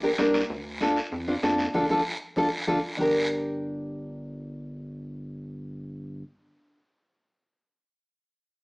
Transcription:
Already playing: A#1
0.03 D4 G4 A#4, high conga
0.18 C2 D4 G4 A#4, high conga, high timbale, short guiro
0.34 high conga, high timbale, short guiro
0.50 D2, high conga, long guiro
0.81 D4 F4 A4, high conga, short guiro
0.96 short guiro
1.12 F2, long guiro
1.28 D4 F4 C5, high conga
1.43 F2 D4 F4 A4, high conga, short guiro
1.58 high conga, short guiro
1.74 D2 D4 F4 A4, low conga, long guiro
1.89 D2 D4 F4 A4, low conga, long guiro
2.36 D2 D4 F4 A4, low conga, long guiro
2.67 D2 D4 F4 A4, low conga, long guiro
2.97 G1 D4 G4, low conga, long guiro
3.01 A#4

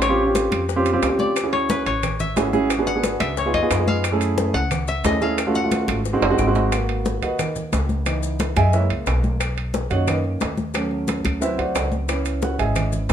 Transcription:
Already playing: A1 A4
0.02 C#5, high bongo, high conga, high timbale, claves, maracas
0.09 C4 C#4 F4 G4
0.18 high conga
0.26 C4 C#4 F4 G4
0.35 high bongo, high conga, high timbale, low timbale, maracas
0.51 F2, high bongo, high conga, high timbale, claves, maracas
0.69 high bongo, high conga, maracas
0.76 C4 C#4 F4 G4
0.85 high conga, high timbale, maracas
0.93 C4 C#4 F4 G4
1.02 D2, high bongo, low bongo, high conga, high timbale, low timbale, claves, maracas
1.09 C4 C#4 F4 G4
1.19 D5, high bongo, high conga, maracas
1.36 high bongo, high conga, high timbale, claves, maracas
1.43 C#4 E4 F#4 G#4
1.53 C#5, high conga, high timbale
1.69 B4, high bongo, high conga, low timbale, maracas
1.86 A1 C#5, high bongo, high conga, high timbale, maracas
2.03 high bongo, high conga, low conga, high timbale, claves, maracas
2.20 E5, high bongo, high conga, low conga, maracas
2.36 G#1 C#4 E4 F#4 G#4, high bongo, low bongo, high conga, high timbale, low timbale, maracas
2.53 C#4 E4 F#4 G#4, high bongo, high conga, maracas
2.70 high bongo, high conga, high timbale, claves, maracas
2.78 B3 D4 F#4 G#4
2.87 F#5, high conga, maracas
2.95 B3 D4 F#4 G#4
3.04 high bongo, high conga, high timbale, low timbale, maracas
3.20 C#2 E5, high bongo, high conga, high timbale, claves, maracas
3.37 C#5, high bongo, high conga, maracas
3.46 B3 D#4 F4 G#4
3.54 F2 D#5, high conga, high timbale
3.62 B3 D#4 F4 G#4
3.70 F#2, high bongo, low bongo, high conga, high timbale, low timbale, claves, maracas
3.78 B3 D#4 F4 G#4
3.88 F5, high bongo, high conga, maracas
4.04 high bongo, high conga, high timbale, claves, maracas
4.12 A3 C#4 E4 G#4
4.21 high conga, high timbale, maracas
4.38 high bongo, high conga, low timbale, maracas
4.54 C#2 F#5, high bongo, high conga, high timbale, maracas
4.71 high bongo, high conga, low conga, high timbale, claves, maracas
4.88 E5, high bongo, high conga, maracas
5.04 D#2 A3 C#4 E4 G#4 D#5, high bongo, low bongo, high conga, high timbale, low timbale, maracas
5.21 A3 C#4 E4 G#4 F5, high bongo, high conga, maracas
5.38 high bongo, high conga, high timbale, claves, maracas
5.47 A3 C#4 F4 F#4
5.55 F#5, high conga, maracas
5.64 A3 C#4 F4 F#4
5.71 high bongo, high conga, high timbale, low timbale, maracas
5.88 G#1, high bongo, high conga, high timbale, claves, maracas
6.05 high bongo, high conga, maracas
6.13 G#3 C4 D#4 F#4
6.21 F#1, high bongo, high conga, high timbale
6.30 G#3 C4 D#4 F#4
6.38 G#1, low bongo, high conga, low timbale, claves, maracas
6.47 G#3 C4 D#4 F#4
6.55 low bongo, high conga, low timbale, maracas
6.72 A#3 B3 F#4, high bongo, high conga, high timbale, claves, maracas
6.89 high conga, high timbale
7.05 high bongo, high conga, low timbale, maracas
7.22 D#2 F#4 B4 D#5 F#5, high bongo, high conga, high timbale, maracas
7.39 D#4 A#4 B4 D#5, high bongo, high conga, low conga, high timbale, claves, maracas
7.56 high bongo, high conga, low conga, maracas
7.73 C#2, high bongo, low bongo, high conga, high timbale, low timbale, maracas
7.89 high bongo, high conga, maracas
8.06 E3 B3 D#4, high bongo, high conga, high timbale, claves, maracas
8.23 high conga, maracas
8.39 high bongo, high conga, high timbale, low timbale, maracas
8.56 F#2 G#4 D#5 E5 G#5, high bongo, high conga, high timbale, claves, maracas
8.73 G#3 A#3 E4 A#4 C#5 E5, high bongo, high conga, maracas
8.90 C#2, high conga, high timbale
9.06 B1, high bongo, low bongo, high conga, high timbale, low timbale, claves, maracas
9.23 high bongo, high conga, maracas
9.40 high bongo, high conga, high timbale, claves, maracas
9.57 high conga, high timbale
9.74 high bongo, high conga, low timbale, maracas
9.90 F#2 D#3 A#3 C#4 F#4 C#5 D#5 F#5, high bongo, high conga, high timbale, maracas
10.07 D#4 A#4 B4 D#5, high bongo, high conga, low conga, high timbale, claves, maracas
10.24 high bongo, high conga
10.41 D#2, high bongo, low bongo, high conga, high timbale, low timbale, maracas
10.58 high bongo, high conga, maracas
10.74 F#3 A3 C#4, high bongo, high conga, high timbale, claves, maracas
10.91 high conga
11.08 high bongo, high conga, high timbale, low timbale, maracas
11.25 D2, high bongo, high conga, high timbale, claves, maracas
11.40 F#3 C4 E4 B4 C5 E5, high bongo, high conga, maracas
11.58 D2 F#4 C5 D5 F#5, high conga, high timbale
11.75 C#2, high bongo, low bongo, high conga, high timbale, low timbale, claves, maracas
11.92 high bongo, high conga, maracas
12.08 B3 C#4 E4, high bongo, high conga, high timbale, claves, maracas
12.25 high conga, high timbale, maracas
12.42 F#4 F#5, high bongo, high conga, low timbale, maracas
12.59 G#1 G#4 D#5 E5 G#5, high bongo, high conga, high timbale, maracas
12.75 high bongo, high conga, low conga, high timbale, claves, maracas
12.92 high bongo, high conga, low conga, maracas
13.09 D#2, high bongo, low bongo, high conga, high timbale, low timbale, maracas

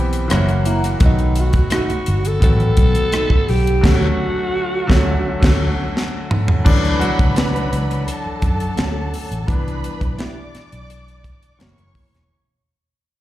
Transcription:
Already playing: B1 E3 G3 B3 C4 G4
0.13 closed hi-hat
0.28 F#1 E3 F#3 A#3 C#4 E4 F#4, cross-stick, closed hi-hat
0.47 F#5, closed hi-hat
0.65 A#3 E4 F#4 A#5, closed hi-hat
0.82 F#5, cross-stick, closed hi-hat
0.99 B1 D#3 F#3 A3 B3 F#4, kick, closed hi-hat
1.05 D#4
1.19 closed hi-hat
1.36 closed hi-hat
1.40 F#4
1.53 kick, closed hi-hat
1.70 A3 D#4 F#4, cross-stick, closed hi-hat
1.90 muted fingered electric bass stroke, closed hi-hat
2.06 G1, closed hi-hat
2.25 A4, closed hi-hat
2.40 A1 D#3 F#3 A3 B3 F#4 A4, kick, closed hi-hat
2.60 closed hi-hat
2.77 B1, kick, closed hi-hat
2.95 closed hi-hat
3.12 A3 D#4 F#4, cross-stick, closed hi-hat
3.30 kick
3.48 B1 G4, open hi-hat
3.67 closed hi-hat
3.81 D2 D3 F#3 A3 C#4 F#4, kick, crash
3.85 F#4, snare
4.87 D2 D3 F#3 A3 C#4 F#4, kick, snare
4.91 F#4
5.40 D2 D3 F#3 A3 C#4 F#4, kick, crash
5.44 snare
5.97 snare
6.31 mid tom
6.48 floor tom
6.65 D2 D3 E3 F#3 C#4 D4 B4 B5, kick, crash
6.85 closed hi-hat
6.99 F#3 F#4, closed hi-hat
7.19 C#2, kick, closed hi-hat
7.35 A3 C#4 D4 F#4, snare, closed hi-hat
7.56 closed hi-hat
7.73 C#2, closed hi-hat
7.91 closed hi-hat
8.06 A4 A5, closed hi-hat
8.26 muted fingered electric bass stroke
8.42 F#2, kick, closed hi-hat
8.60 closed hi-hat
8.77 D2 A3 C#4 F#4, snare, closed hi-hat
9.14 open hi-hat
9.31 A1, closed hi-hat
9.47 C2 E3 B3 D4 B4 B5, kick, closed hi-hat
9.68 closed hi-hat
9.84 closed hi-hat
10.01 B1, kick, closed hi-hat
10.18 B3 E4 G4 D5 D6, snare, closed hi-hat
10.55 muted fingered electric bass stroke, snare, closed hi-hat
10.72 B1, closed hi-hat
10.90 closed hi-hat
11.08 closed hi-hat
11.24 kick, closed hi-hat
11.43 closed hi-hat
11.59 F#1 E3 A#3 C#4 E4 F#4 C#5 C#6, snare, closed hi-hat
11.78 F#1, closed hi-hat
11.95 kick, open hi-hat
12.14 E1, snare, closed hi-hat

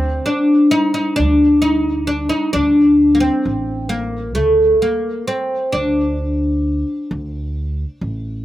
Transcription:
Already playing: D2 C4
0.26 D4
0.71 D#4
0.94 D#4
1.16 D2 D4
1.62 D#4
2.07 D4
2.29 D#4
2.53 D2 D4
3.15 A#3
3.20 C4
3.45 A1
3.89 A#3
4.35 D2 A3
4.82 A#3
5.27 C4
5.72 D2 D4
7.11 D2
8.01 A1

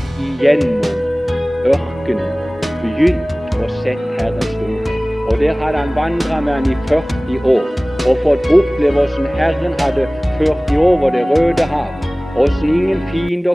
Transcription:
Already playing: E1 E2 E3 B3 D#4 E4 G#4
0.39 B3 B4
0.61 E1, floor tom
0.83 E1 D#4, snare
1.28 E1 G#4, floor tom
1.73 E1 E3 C#5, floor tom
2.18 F#1 D#4
2.62 E1 B3 D#5, snare
3.07 E1 D#4, kick, floor tom
3.29 floor tom
3.52 A1 A2 A3 C4 B4, kick, floor tom
3.97 C4
4.19 A1, floor tom
4.41 A1 E4 A4, snare
4.85 A1 B4, floor tom
5.30 A1 A3, kick
5.76 B1 E4
6.20 A1 C4, snare
6.65 A1 E4, kick, floor tom
6.87 floor tom
7.09 B1 D#3 B3 C#4, kick, floor tom
7.55 D#4 B4
7.77 B1, floor tom
7.99 B1 F#4, snare
8.44 B1 C#5, floor tom
8.89 B1 D#4 C#5
9.34 C#2 F#4
9.79 B1 D#4 D#5, snare
10.23 B1 F#4, kick, floor tom
10.46 floor tom
10.68 F#1 F#3 C#4 E4 A#4 F#5, kick, floor tom
11.13 C#4
11.35 F#1, floor tom
11.57 F#1 E4, snare
12.02 F#1 A#4, floor tom
12.47 F#1 C#4 D#5, kick
12.92 G#1 E4

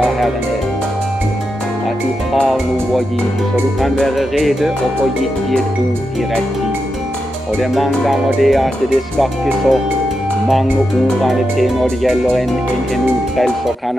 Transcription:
Already playing: C2 G3
0.02 C3 D#3 A#3 C4 G4 C5 D#5, high bongo, claves, maracas
0.22 D#3 A#3 C4 G4, high bongo
0.42 C5 F5, high bongo, claves, maracas
0.61 G2 D#3 A#3 C4 G4, high bongo, maracas
0.82 A#3 D#5 G5, muted nylon-string guitar stroke, high bongo, maracas
1.01 C4, maracas
1.20 G#2 D#3 A#3 C4 G4, high bongo, low bongo, claves, maracas
1.41 G#3, high bongo, maracas
1.60 G#3 C4 F4 F5 G#5, high bongo, maracas
1.80 C4 F4, high bongo
2.00 C4, high bongo, claves, maracas
2.19 D#2 C4 D#4 F4 C5 D#5, high bongo, maracas
2.40 muted nylon-string guitar stroke, high bongo, maracas
2.59 F2 C4, claves, maracas
2.79 G2 C4 F4, high bongo, low bongo, maracas
2.99 high bongo, maracas
3.18 D3 G3 B3 D4 G4, high bongo, claves, maracas
3.38 G3 B3 D4 G4, high bongo
3.58 high bongo, claves, maracas
3.77 D2 G3 B3 D4 G4, high bongo, maracas
3.97 B3, muted nylon-string guitar stroke, high bongo, maracas
4.17 D4
4.37 C2 G3 B3 D4 G4, high bongo, low bongo, claves, maracas
4.57 C4, high bongo, maracas
4.76 C3 D#3 G3 C4 D4 G4, high bongo, maracas
4.96 D#3 G3 D4 G4, high bongo, maracas
5.16 D#4, high bongo, claves, maracas
5.35 G2 D#3 G3 D4 G4, high bongo, maracas
5.56 muted nylon-string guitar stroke, high bongo, maracas
5.76 claves
5.95 C2 D#3 G3 D4 G4, maracas
6.15 C4, low bongo, maracas
6.34 C3 D#3 G3 D4 G4, high bongo, claves, maracas
6.54 D#3 G3 D4 G4, high bongo
6.75 high bongo, claves, maracas
6.94 D#2 C4, high bongo, maracas
7.14 muted nylon-string guitar stroke, high bongo, maracas
7.34 D#4, maracas
7.52 G2 D#3 G3 D4 G4, high bongo, low bongo, claves, maracas
7.73 D#3 G3 D4 F4 G4, high bongo, maracas
7.93 G3 B3 F4, high bongo, maracas
8.12 B3 D4 F4, high bongo
8.32 high bongo, claves, maracas
8.52 D2 B4, high bongo, maracas
8.72 muted nylon-string guitar stroke, high bongo, maracas
8.92 F4, claves, maracas
9.11 C2 G3 B3 F4, high bongo, low bongo, maracas
9.31 B3 C4 F4, high bongo, maracas
9.51 C3 D#3 G3 D4 G4, high bongo, claves, maracas
9.70 D#3 G3 D4 G4, high bongo
9.91 high bongo, claves, maracas
10.11 G2 C4, high bongo, maracas
10.30 muted nylon-string guitar stroke, high bongo, maracas
10.50 D#4
10.70 G2 D#3 G3 D4 G4, high bongo, low bongo, claves, maracas
10.89 D#3 G3 D4 F4 G4, high bongo, maracas
11.09 G3 B3 F4, high bongo, maracas
11.29 B3 D4 F4, high bongo
11.49 high bongo, claves, maracas
11.68 D2 B4, high bongo, maracas
11.89 muted nylon-string guitar stroke, maracas
12.08 D2 F4, low bongo, claves, maracas
12.28 C2 G3 B3 F4, maracas
12.48 B3 C4 F4, low bongo, maracas
12.67 C3 D#3 G3 D4 G4, high bongo, claves, maracas
12.87 D#3 G3 D4 G4, high bongo, maracas
13.07 high bongo, claves, maracas
13.27 D#2 C4, high bongo, maracas
13.47 muted nylon-string guitar stroke, high bongo, maracas
13.67 D#4

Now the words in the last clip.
av Herren her at du har noe å gi dem, så du kan være rede og få gitt dem et ord i rett tid. Og det er mange ganger det at det skal ikke så mange ordene til når det gjelder en, en, en ufrelser, kan